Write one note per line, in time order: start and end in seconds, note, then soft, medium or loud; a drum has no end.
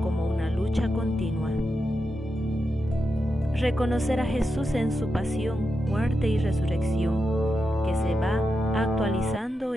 0.00 0.47 D2 medium
0.00 0.46 A2 medium
0.00 0.49 D4 medium
0.00 0.50 A4 medium
0.00 0.49 E5 medium
0.00 0.49 F5 medium
0.47 9.37 D2 medium
0.47 9.37 A2 medium
0.47 concert bass drum medium
2.95 concert bass drum medium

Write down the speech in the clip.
como una lucha continua. Reconocer a Jesús en su pasión, muerte y resurrección, que se va actualizando